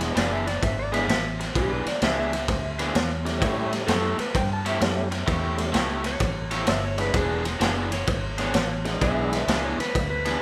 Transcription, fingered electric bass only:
Already playing: E1
0.16 F#1
0.62 G#1
1.08 A1
1.55 B1
2.02 C#2
2.48 D2
2.95 E2
3.42 A2
3.88 F#2
4.18 muted fingered electric bass stroke
4.35 G2
4.81 F#2
5.28 E2
5.74 C#2
6.20 A1
6.67 G1
7.14 E1
7.60 F#1
8.08 G#1
8.54 A1
9.01 B1
9.47 C#2
9.78 muted fingered electric bass stroke
9.95 D2

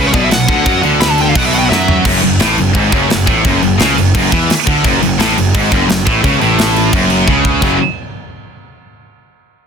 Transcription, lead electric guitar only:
0.07 C#5
0.14 D5
0.24 E5
0.32 F#5
1.01 B5
1.11 A5
1.21 G5
1.29 F5
1.36 F#5
1.46 E5
1.55 F#5 G5
1.65 F#5
1.69 E5

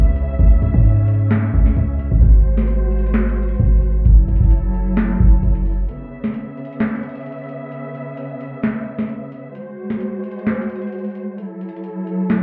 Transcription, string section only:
Already playing: C#3 B3 E5
0.39 C#4
2.22 G#3 F#4 C5
4.05 F#3 E4 A4
5.88 C#3 B3 E5
9.55 G#3 F#4 C5
11.38 F#3 E4 A4

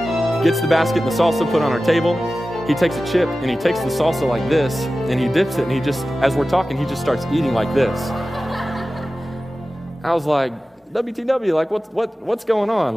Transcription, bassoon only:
0.06 E4
0.40 G4
0.75 C4
1.11 A#3
1.46 A3
1.82 C4
2.18 A#3
2.55 A3
2.72 F3
2.90 G3
3.26 F3
3.46 G3
3.63 A3
3.83 G3
4.00 F3
4.39 G3
4.56 A3
4.76 A#3
4.95 A3
5.14 G3
5.54 F3
5.95 E3
6.77 F3

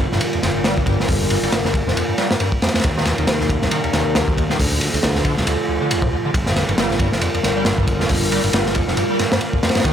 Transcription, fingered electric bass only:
0.12 F1
0.43 G1
1.09 G1
1.43 G1
1.52 G1
1.87 F1
2.84 D#2
3.19 D#2
3.28 D#2
3.63 C2
3.94 D#2
4.59 D2
4.94 D2
5.03 D2
5.38 C2
6.34 G1
6.69 G1
6.78 G1
7.13 F1
7.44 G1
8.10 G1
8.44 G1
8.53 G1
8.88 F1
9.85 D#2

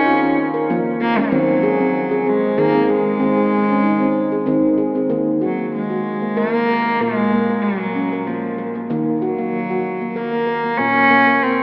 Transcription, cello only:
Already playing: C#4
1.01 A#3
1.19 F#3
2.28 G#3
2.59 A#3
2.89 G#3
5.44 F#3
5.75 G#3
6.37 A#3
7.01 G#3
7.62 F#3
8.26 F3
9.21 F#3
10.16 A#3
10.78 C#4
11.42 C4

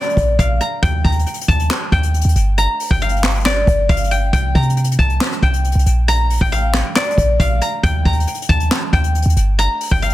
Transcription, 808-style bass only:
0.17 A#1
0.39 A#1
0.83 D#2
1.05 D#2
1.48 D#2
1.92 D#2
2.25 D#2
2.36 G1
2.91 G1
3.67 G1
3.89 G1
4.33 C2
4.55 C3
4.99 C2
5.43 C2
5.75 C2
5.86 A#1
6.41 A1
7.18 A#1
7.40 A#1
7.83 D#2
8.05 D#2
8.49 D#2
8.93 D#2
9.26 D#2
9.37 G1
9.91 G1

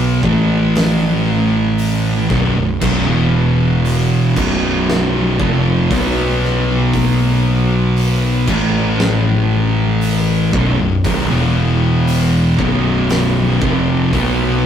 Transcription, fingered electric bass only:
Already playing: B1
0.23 A1
2.30 B0
2.56 B0
2.82 B0
3.09 E1
4.36 B0
5.40 F1
5.90 B1
8.48 A1
10.53 B0
10.80 B0
11.05 B0
11.31 E1
12.59 B0
13.62 F1
14.12 B1

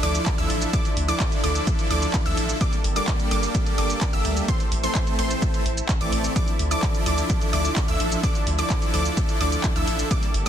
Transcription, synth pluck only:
0.03 D6
0.38 E6
0.73 D6
1.08 D6
1.44 D6
1.91 D6
2.26 E6
2.61 D6
2.96 D6
3.31 D6
3.78 D6
4.13 E6
4.48 C6
4.83 C6
5.19 C6
6.01 D6
6.36 D6
6.71 D6
7.06 D6
7.53 D6
7.88 E6
8.23 D6
8.59 D6
8.94 D6
9.41 D6
9.76 E6
10.11 D6

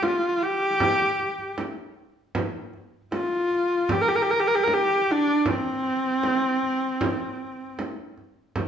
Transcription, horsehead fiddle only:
0.03 F4
0.42 G4
3.14 F4
3.91 G4
4.01 A#4
4.08 G4
4.15 A#4
4.22 G4
4.30 A#4
4.40 G4
4.47 A#4
4.55 G4
4.63 A#4
4.73 G4
5.11 D4
5.49 C4

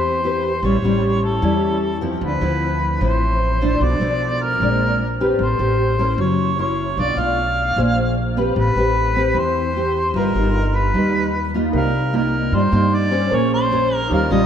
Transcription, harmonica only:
Already playing: C5
0.65 C#5
1.25 A4
2.24 B4
3.02 C5
3.83 D5
4.43 A#4
5.42 C5
6.20 C#5
6.59 C#5
6.99 D5
7.19 F5
8.58 B4
9.38 C5
10.17 A#4
10.76 B4
11.76 A#4
12.16 A#4
12.55 C5
12.95 D5
13.34 C#5
13.54 C5
13.96 A#4
14.13 A#4
14.32 D#5

